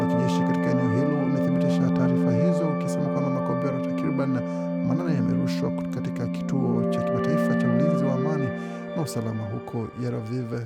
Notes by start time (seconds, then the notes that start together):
Already playing: F3 C4 A4 D5
5.90 F3
6.08 A#3
6.22 G4
6.38 D5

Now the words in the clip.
wa kijeshi katika eneo hilo umethibitisha taarifa hizo ukisema kwamba makombora takriban manane yamerushwa katika kituo cha kimataifa cha ulinzi wa amani na usalama huko Yaroviv